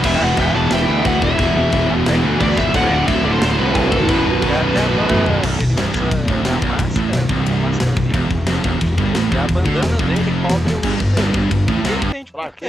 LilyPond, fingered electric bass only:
\new Staff \with { instrumentName = "Fingered electric bass" } { \clef bass \time 4/4 \key b \phrygian \tempo 4 = 178 e,,8 e,,8 e,,8 e,,8 e,,8 d,8 d,8 e,,8 | e,,8 e,,8 e,,8 e,,8 e,,8 d,8 d,8 cis,,8 | d,,8 d,,8 d,,8 d,,8 d,,8 c,8 c,8 c,,8 | b,,,8 b,,,8 b,,,8 b,,,8 b,,,8 a,,8 a,,8 b,,,8 |
b,,,8 b,,,8 c,,8 b,,,8 b,,,8 d,,8 e,,8 b,,,8 | b,,,8 a,,8 b,,,8 c,,4. b,,,8 b,,,8 | e,,8 e,,8 f,,8 e,,8 e,,8 g,,8 a,,8 e,,8 | e,,8 d,8 e,,8 f,,4. e,,8 e,,8 |
g,,8 g,,8 g,,8 g,,8 g,,8 a,,8 c,8 g,,8 | }